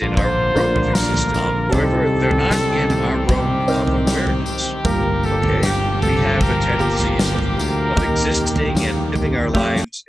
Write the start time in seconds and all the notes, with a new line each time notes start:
Already playing: A#1 A#2 D3 A#3 D4 F4
0.17 C5, kick, floor tom, tambourine
0.55 A#1 A#3 D4 F4, tambourine
0.76 floor tom
0.94 A#4, snare, tambourine
1.14 floor tom
1.34 A#1, tambourine
1.71 C2 C3 D#3 C4 D#4 G4 A4, kick, floor tom, tambourine
2.31 floor tom
2.50 C2, snare, tambourine
2.90 floor tom, tambourine
3.27 C2 G4, kick, floor tom, tambourine
3.68 C4 D#4 A#4, tambourine
3.88 floor tom
4.07 snare, tambourine
4.27 floor tom
4.46 tambourine
4.85 G1 G2 F3 A#3 F4 G4 A#4, kick, floor tom, tambourine
5.23 A4, tambourine
5.43 floor tom
5.63 G4, snare, tambourine
6.02 A4, floor tom, tambourine
6.41 A#4, kick, floor tom, tambourine
6.78 G1 A#3 F4 G4, tambourine
7.00 floor tom
7.19 snare, tambourine
7.39 floor tom
7.57 D2 A#4, tambourine
7.96 D#2 D#3 A#3 D#4 G4, kick, floor tom, tambourine
8.38 tambourine
8.56 floor tom
8.75 D#2, snare, tambourine
9.16 floor tom, tambourine
9.54 F2 F3 A3 F4 G4, kick, snare
9.76 snare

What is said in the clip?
in our realm of existence. Um, however, they're not in our realm of awareness. Okay, we have a tendencies of of existing and living our lives